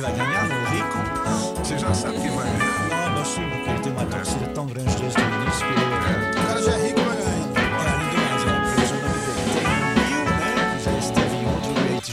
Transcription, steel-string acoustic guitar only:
X:1
M:4/4
L:1/8
Q:1/4=200
K:E
V:1 name="Steel-string acoustic guitar"
[E,B,CG] [B,CG] [E,B,CG] [B,CG] [E,B,CG] [B,CG] [E,B,CG] [B,CG] | [A,,E,F,A,CF] [F,A,CF] [F,A,CF] [F,A,CF] [A,,E,F,A,CF] [F,A,CF] [F,A,CF] [F,A,CF] | [E,G,B,CG] [B,CG] [G,B,CG] [B,CG] [E,G,B,CG] [B,CG] [G,B,CG] [B,CG] | [E,G,B,CG] [B,CG] [G,B,CG] [B,CG] [E,G,B,CG] [B,CG] z2 |
[E,G,B,CG] [B,CG] [E,G,CG] [B,CG] [G,B,CG] [B,CG] [E,G,B,C] [B,CG] | [A,,E,F,A,CA] [F,A,CA] [A,,E,F,A,CA] [F,A,CA] [F,A,CA] [F,A,CA] [A,,E,F,A,CA] [F,A,CA] | [E,G,B,CG] [B,CG] [E,G,B,CG] [B,CG] [G,B,CG] [B,CG] [E,G,B,CG] [B,CG] | [E,G,B,CG] [B,CG] [E,G,B,CG] [B,CG] [G,B,CG] [B,CG] [E,G,B,CG] [B,CG] |
[A,,E,F,A,CF] [F,A,CF] [A,,E,F,A,CF] [F,A,CF] [F,A,CF] [F,A,CF] [A,,E,F,A,CF] [F,A,CF] | [A,,E,F,A,CF] [F,A,CF] [A,,E,F,A,CF] [F,A,CF] [F,A,CF] [F,A,CF] [A,,E,F,A,CF] [F,A,CF] |]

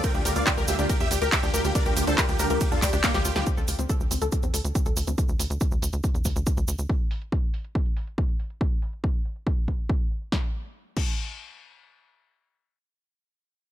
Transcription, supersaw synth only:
X:1
M:4/4
L:1/16
Q:1/4=140
K:Dm
V:1 name="Supersaw synth"
[Bg] G G [df] G G [Ge] G G [Ge] G G [Ge] G G G | [Bd] G G [Ac] G G [GB] G G [FA] G G [B,G] G G G | z16 | z16 |
z16 | z16 | z16 | z16 |]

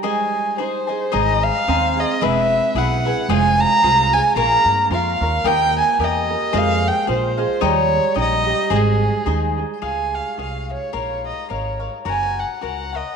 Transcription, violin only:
X:1
M:2/4
L:1/16
Q:"Swing" 1/4=110
K:Ab
V:1 name="Violin"
a4 c4 | e2 f4 e2 | =e4 _g4 | a2 b4 a2 |
b4 f4 | g2 a2 e4 | f2 g2 c4 | d4 e4 |
A6 z2 | [K:Db] a2 f2 f2 d2 | d2 e2 d3 z | a2 g2 g2 e2 |]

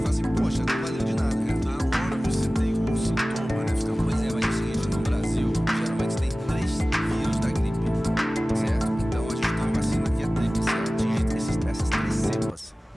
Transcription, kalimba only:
X:1
M:4/4
L:1/16
Q:"Swing 16ths" 1/4=96
K:Gmix
V:1 name="Kalimba"
z C A, z G3 A, D E z C A, z G2 | A, z G3 A, D E z E, A, z G3 A, | D E z E, A, z G3 A, D E z E, A, z | G3 A, D E z E, A, z G3 A, D E |
z E, A, z G3 A, D E z E, A, z G2 |]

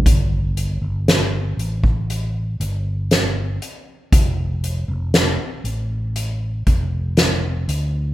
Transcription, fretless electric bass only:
X:1
M:4/4
L:1/16
Q:1/4=59
K:Gm
V:1 name="Fretless electric bass" clef=bass
G,,,3 G,,,3 A,,,4 G,,,4 z2 | F,,,3 F,,,2 z A,,,4 F,,,4 D,,2 |]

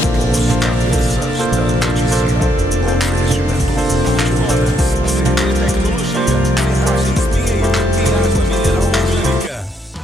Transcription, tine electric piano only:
X:1
M:4/4
L:1/16
Q:"Swing 16ths" 1/4=101
K:Bblyd
V:1 name="Tine electric piano"
[B,DFAc]3 [B,DFAc]3 [B,DFAc] z2 [B,DFAc]3 [B,DFAf]2 [B,DFAc] z | [B,DFAc]3 [B,DFAc]3 [B,DFAc] z2 [B,DFAc]3 [B,DFAf]2 [B,DFAc] z | [B,DFGc]3 [B,DFGc]3 [B,DFGc] z2 [B,DFGc]3 [B,DFGe]2 [B,DFGc] z | [A,EFGc]3 [A,EFGc]3 [A,EFGc] z2 [A,EFGc]3 [A,EFGe]2 [A,EFGc] z |]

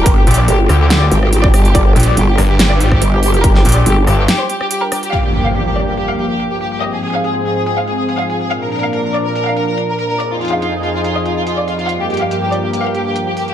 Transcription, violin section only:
X:1
M:4/4
L:1/16
Q:1/4=142
K:Gphr
V:1 name="Violin section"
B G G d G z G G G d G G G d G G | d G G d G G B G G d G G z G G G | B G G d G z G G G c G G G B G G | f G G f G G d G G f G G z G G G |
e A A f A z A A A f A A A f A A | f B B f B B d B B f B B z B B B | d F F f F z F F F e F F F d F F | f G G f G G d G G f G G z G G G |]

